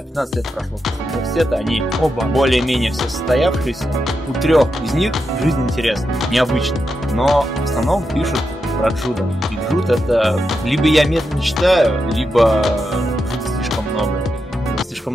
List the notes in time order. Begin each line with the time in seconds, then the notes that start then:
0.33 F#3 A3 C#4, kick, closed hi-hat
0.46 clap
0.60 F#1, closed hi-hat
0.86 kick, clap, closed hi-hat
0.99 A3 C#4 F#4 C#5
1.13 F#1, closed hi-hat
1.40 kick, closed hi-hat
1.67 F#1, closed hi-hat
1.80 A3 C#4 F#4 C#5
1.93 A3 C#4 F#4 A4, kick, clap, closed hi-hat
2.20 C#2 A3 C#4 F#4 C#5, closed hi-hat
2.47 C#3 G#3 B3 E4 D#5, kick, closed hi-hat
2.60 clap
2.74 C#2, closed hi-hat
3.01 kick, clap, closed hi-hat
3.14 B3 E4 G#4 C#5
3.28 C#2, closed hi-hat
3.54 kick, closed hi-hat
3.81 C#2, closed hi-hat
3.94 B3 E4 G#4 C#5
4.08 B3 E4 G#4 C#5, kick, clap, closed hi-hat
4.34 B1 F#3 B3 C#4 F#4 C#5, closed hi-hat
4.61 kick, closed hi-hat
4.75 clap
4.88 B1, closed hi-hat
5.15 kick, clap, closed hi-hat
5.28 B3 C#4 F#4 E5
5.42 B1, closed hi-hat
5.69 kick, closed hi-hat
5.95 B1, closed hi-hat
6.08 B3 C#4 F#4 G#4
6.22 B3 C#4 F#4 D#5, kick, clap, closed hi-hat
6.49 C#2 G#3 B3 E4 G#4 C#5 D#5, closed hi-hat
6.76 kick, closed hi-hat
6.89 clap
7.03 C#2, closed hi-hat
7.29 kick, clap, closed hi-hat
7.42 B3 E4 G#4 C#5
7.56 C#2, closed hi-hat
7.83 kick, closed hi-hat
8.10 C#2, closed hi-hat
8.23 B3 E4 G#4 C#5
8.36 B3 E4 G#4 E5, kick, clap, closed hi-hat
8.63 G#1 B3 E4 G#4 B4, closed hi-hat
8.90 F#3 A3 C#4, kick, closed hi-hat
9.03 clap
9.17 F#2, closed hi-hat
9.44 kick, clap, closed hi-hat
9.57 A3 C#4 F#4 C#5
9.70 F#2, closed hi-hat
9.97 kick, closed hi-hat
10.24 F#2, closed hi-hat
10.37 A3 C#4 F#4 C#5
10.51 A3 C#4 F#4 C#5, kick, clap, closed hi-hat
10.77 C#2 A3 C#4 F#4 C#5, closed hi-hat
11.04 C#3 G#3 B3 E4 D#5, kick, closed hi-hat
11.18 clap
11.31 C#2, closed hi-hat
11.58 kick, clap, closed hi-hat
11.71 B3 E4 G#4 C#5
11.85 C#2, closed hi-hat
12.11 kick, closed hi-hat
12.38 C#2, closed hi-hat
12.51 B3 E4 G#4 C#5
12.65 B3 E4 G#4 C#5, kick, clap, closed hi-hat
12.92 B1 C#3 F#3 B3 C#4 F#4 C#5, closed hi-hat
13.19 kick, closed hi-hat
13.32 clap
13.45 B1, closed hi-hat
13.72 kick, clap, closed hi-hat
13.85 B3 C#4 F#4 C#5
13.99 B1, closed hi-hat
14.26 kick, closed hi-hat
14.52 B1, closed hi-hat
14.66 B3 C#4 F#4 C#5
14.79 B3 C#4 F#4, kick, clap, closed hi-hat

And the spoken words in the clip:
15 лет прошло после университета. Они Оба. более-менее все состоявшиеся. У трех из них жизнь интересная, необычная. Но в основном пишут про Джуда. И Джуд это либо я медленно читаю, либо Джуда слишком много. Его слишком